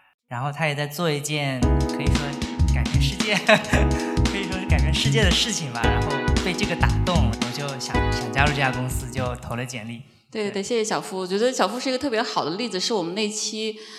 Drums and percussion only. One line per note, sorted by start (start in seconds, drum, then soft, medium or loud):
1.63 kick loud
1.63 closed hi-hat medium
1.81 closed hi-hat medium
1.89 closed hi-hat medium
2.07 kick medium
2.07 closed hi-hat medium
2.15 snare loud
2.15 clap medium
2.15 closed hi-hat medium
2.33 closed hi-hat soft
2.42 snare medium
2.42 closed hi-hat medium
2.59 kick medium
2.59 closed hi-hat soft
2.68 closed hi-hat medium
2.86 snare medium
2.86 closed hi-hat soft
2.94 kick medium
2.94 closed hi-hat medium
3.12 closed hi-hat medium
3.20 snare loud
3.20 clap medium
3.20 closed hi-hat medium
3.38 closed hi-hat soft
3.47 closed hi-hat medium
3.64 closed hi-hat soft
3.73 kick loud
3.73 closed hi-hat medium
3.91 closed hi-hat medium
4.00 closed hi-hat medium
4.17 kick medium
4.17 closed hi-hat soft
4.25 snare loud
4.25 clap medium
4.25 closed hi-hat medium
4.43 closed hi-hat soft
4.52 closed hi-hat medium
4.70 kick medium
4.70 closed hi-hat soft
4.79 closed hi-hat medium
4.96 snare medium
4.96 closed hi-hat soft
5.05 closed hi-hat medium
5.22 kick loud
5.22 closed hi-hat medium
5.31 snare loud
5.31 clap medium
5.31 closed hi-hat medium
5.49 closed hi-hat soft
5.58 closed hi-hat medium
5.75 closed hi-hat medium
5.84 kick loud
5.84 closed hi-hat medium
6.02 closed hi-hat medium
6.10 closed hi-hat medium
6.28 kick loud
6.28 closed hi-hat soft
6.37 snare loud
6.37 clap medium
6.37 closed hi-hat medium
6.54 closed hi-hat soft
6.63 snare medium
6.63 closed hi-hat medium
6.81 kick medium
6.81 closed hi-hat soft
6.89 closed hi-hat medium
7.07 snare medium
7.07 closed hi-hat soft
7.15 kick loud
7.15 closed hi-hat medium
7.33 closed hi-hat medium
7.42 snare loud
7.42 clap loud
7.42 closed hi-hat medium
7.60 closed hi-hat soft
7.68 closed hi-hat medium
7.86 closed hi-hat medium
7.95 kick loud
7.95 closed hi-hat medium
8.12 closed hi-hat medium
8.21 closed hi-hat medium
8.38 kick loud
8.38 closed hi-hat soft
8.47 snare loud
8.47 clap medium
8.47 closed hi-hat medium
8.64 closed hi-hat soft
8.73 closed hi-hat medium
8.91 kick medium
8.91 closed hi-hat soft
9.00 closed hi-hat medium
9.17 snare medium
9.17 closed hi-hat soft
9.26 kick medium
9.26 closed hi-hat medium
9.43 kick loud
9.43 closed hi-hat medium
9.52 snare loud
9.52 clap loud
9.52 closed hi-hat medium
9.70 closed hi-hat soft
9.78 closed hi-hat medium
9.96 closed hi-hat soft